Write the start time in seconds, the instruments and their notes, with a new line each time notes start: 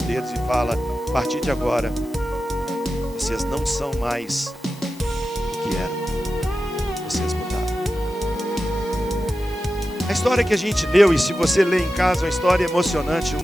Already playing: analog synth pad B3 D#4 F#4
0.00 analog synth bass B1, synth arpeggio sound D#3, analog synth lead F#4, snare, closed hi-hat
0.18 synth arpeggio sound D#5
0.36 analog synth bass B1, synth arpeggio sound D#3, closed hi-hat
0.54 analog synth bass B1, synth arpeggio sound D#4, closed hi-hat
0.71 analog synth bass B1, synth arpeggio sound D#3, analog synth lead A#4, kick, closed hi-hat
0.89 synth arpeggio sound D#5
1.07 analog synth bass B1, synth arpeggio sound D#3, analog synth lead B4, closed hi-hat
1.25 synth arpeggio sound D#4, closed hi-hat
1.43 analog synth bass F#1, synth arpeggio sound D#3, analog synth lead D#4, snare, closed hi-hat
1.61 synth arpeggio sound D#5
1.79 analog synth bass F#1, synth arpeggio sound D#3, closed hi-hat
1.96 synth arpeggio sound D#4, closed hi-hat
2.14 analog synth bass F#1, synth arpeggio sound C#3, analog synth pad A#3 C#4, analog synth lead A#4, kick, closed hi-hat
2.32 synth arpeggio sound C#5
2.50 analog synth bass F#1, synth arpeggio sound C#3, closed hi-hat
2.68 synth arpeggio sound C#4, snare, closed hi-hat
2.86 analog synth bass F#1, synth arpeggio sound C#3, snare, closed hi-hat
3.04 synth arpeggio sound C#5
3.21 analog synth bass F#1, synth arpeggio sound C#3, analog synth lead A#4, closed hi-hat
3.39 analog synth bass F#1, synth arpeggio sound C#4, closed hi-hat
3.57 analog synth bass F#1, synth arpeggio sound C#3, kick, closed hi-hat
3.75 synth arpeggio sound C#5
3.93 analog synth bass F#1, synth arpeggio sound C#3, kick, closed hi-hat
4.11 synth arpeggio sound C#4, closed hi-hat
4.29 synth arpeggio sound C#3
4.46 synth arpeggio sound C#5
4.64 synth arpeggio sound C#3, snare
4.82 synth arpeggio sound C#4, snare
5.00 analog synth bass D#1, analog synth pad D#3 F#3 A#3 D#4 F#4, analog synth lead A#4, string machine A#4, kick, closed hi-hat, crash
5.36 analog synth bass D#1, closed hi-hat
5.54 closed hi-hat
5.71 analog synth bass D#1, snare, closed hi-hat
6.07 analog synth bass D#1, open hi-hat
6.25 analog synth bass D#1, closed hi-hat
6.43 analog synth bass D#1, string machine G#4, analog synth lead G#4, kick, closed hi-hat
6.79 analog synth bass D#1, kick, closed hi-hat
6.93 string machine F#4, analog synth lead F#4, closed hi-hat
7.14 analog synth bass D#2, analog synth lead F#4, string machine F#4, snare, closed hi-hat
7.50 analog synth bass A#1, open hi-hat
7.68 closed hi-hat
7.86 analog synth bass G#1, analog synth pad G#3 B3 G#4, analog synth lead A#4, string machine A#4, kick, closed hi-hat
8.22 analog synth bass G#1, closed hi-hat
8.39 closed hi-hat
8.57 analog synth bass G#1, snare, closed hi-hat
8.93 analog synth bass G#1, open hi-hat
9.11 analog synth bass G#1, closed hi-hat
9.29 analog synth bass G#1, string machine G#4, analog synth lead G#4, kick, closed hi-hat
9.64 analog synth bass G#1, kick, closed hi-hat
9.82 closed hi-hat
10.00 analog synth bass F2, string machine F#4, analog synth lead F#4, snare, closed hi-hat
10.36 analog synth bass F2, kick, open hi-hat
10.54 closed hi-hat
10.72 analog synth bass B1, analog synth pad F#3, string machine D#5, analog synth lead D#5, kick, closed hi-hat
11.07 analog synth bass B1, closed hi-hat
11.25 closed hi-hat
11.43 analog synth bass B1, analog synth lead C#5, string machine C#5, snare, closed hi-hat
11.79 analog synth bass B1, open hi-hat
11.96 analog synth bass B1, closed hi-hat
12.14 analog synth bass B1, analog synth lead B4, string machine B4, kick, closed hi-hat
12.50 analog synth bass B1, kick, closed hi-hat
12.68 closed hi-hat
12.86 analog synth bass F#1, string machine F#4, analog synth lead F#4, snare, closed hi-hat
13.21 analog synth bass F#1, open hi-hat